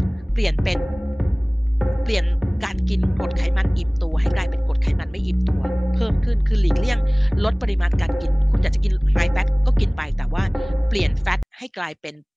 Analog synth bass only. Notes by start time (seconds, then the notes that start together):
0.28 F#1
0.89 C#2
1.20 A1
2.42 C#2
2.73 B1
3.34 A1
4.12 A1
5.18 B1
6.10 G1
7.32 B1
7.63 A1
8.24 G1
9.02 G1
10.08 D1
10.69 A1
10.99 F#1